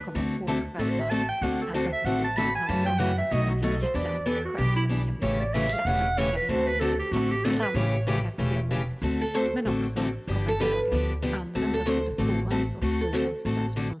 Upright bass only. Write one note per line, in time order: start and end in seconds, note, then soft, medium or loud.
0.15 0.65 D2 medium
0.78 1.29 A1 medium
1.41 1.92 D2 medium
2.04 2.55 A1 medium
2.69 3.19 F#2 medium
3.32 3.82 B1 medium
3.95 4.46 E2 medium
4.58 5.09 B1 medium
5.22 5.73 A1 medium
5.85 6.36 E1 medium
6.49 6.99 D2 medium
7.12 7.63 A1 medium
7.75 8.26 A1 loud
8.38 8.89 E1 medium
9.02 9.53 D2 medium
9.65 10.16 A1 medium
10.27 10.79 G1 medium
10.91 11.42 D2 medium
11.55 12.06 D2 medium
12.18 12.69 A1 medium
12.81 13.32 D2 medium
13.45 13.94 A1 medium